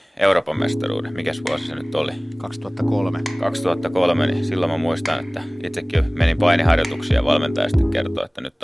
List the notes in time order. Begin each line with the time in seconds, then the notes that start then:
0.56 A2 B3 C#4 E4 G#4
1.47 finger snap
2.80 A2 B3 C#4 E4 G#4
3.26 finger snap
3.52 G#4 C#5
3.72 E4 A4
3.98 C#4 G#4
4.15 G#2 B3 D4 F#4 G#4
5.06 finger snap
5.95 kick
6.21 kick
6.38 G#2 B3 D4 F#4 G#4
6.65 kick
6.85 finger snap
7.10 kick
7.28 G#2 B3 D4 F#4 G#4
7.72 F#2 A3 C#4 E4 G4, kick
7.83 G#4